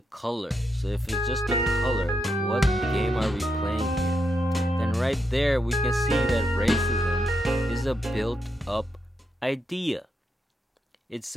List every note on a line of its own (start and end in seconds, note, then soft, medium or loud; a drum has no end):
0.50 1.05 A#1 medium
0.50 kick soft
0.50 open hi-hat soft
1.08 1.62 G#1 medium
1.08 closed hi-hat soft
1.13 1.47 G#4 medium
1.47 2.21 B3 medium
1.47 2.21 F4 soft
1.47 2.21 G#4 medium
1.47 open hi-hat soft
1.51 2.03 A#4 loud
1.66 2.20 G1 medium
1.66 kick soft
1.66 open hi-hat soft
2.09 2.26 G#4 medium
2.24 2.78 G2 medium
2.24 2.66 G4 medium
2.24 cross-stick medium
2.24 closed hi-hat soft
2.62 kick medium
2.62 ride medium
2.67 3.19 F#4 medium
2.82 3.36 C2 medium
2.82 3.97 A#3 soft
2.82 3.98 D#4 soft
2.82 3.98 F#4 medium
3.20 snare soft
3.40 3.93 D#2 medium
3.40 3.81 D#4 medium
3.40 closed hi-hat soft
3.78 4.91 C4 medium
3.78 open hi-hat soft
3.97 5.09 F2 medium
3.97 kick soft
3.97 open hi-hat soft
4.55 cross-stick medium
4.55 closed hi-hat soft
4.94 open hi-hat soft
5.13 6.25 A#1 medium
5.13 kick soft
5.13 open hi-hat soft
5.71 6.12 G#4 medium
5.71 closed hi-hat soft
6.10 6.83 A#3 medium
6.10 6.84 C#4 medium
6.10 6.84 G#4 medium
6.10 6.64 A#4 loud
6.10 6.84 C5 medium
6.10 open hi-hat soft
6.29 7.41 F1 medium
6.29 kick soft
6.29 open hi-hat soft
6.68 7.28 G#4 medium
6.68 snare medium
6.68 ride medium
7.26 7.81 A#4 medium
7.26 open hi-hat soft
7.45 8.57 A#1 medium
7.45 7.80 A#3 soft
7.45 7.80 C#4 soft
7.45 7.81 G#4 medium
7.45 7.81 C5 medium
7.45 kick soft
7.45 open hi-hat soft
8.02 8.93 A#3 soft
8.02 8.93 C#4 soft
8.02 8.93 G#4 medium
8.02 8.93 C5 soft
8.02 closed hi-hat soft
8.41 open hi-hat soft
8.61 9.74 F1 medium
8.61 kick soft
8.61 open hi-hat soft
9.19 cross-stick medium
9.19 closed hi-hat soft
9.58 open hi-hat soft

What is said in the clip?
color. So if it's just a color, what game are we playing here? Then right there we can see that racism is a built up idea. It's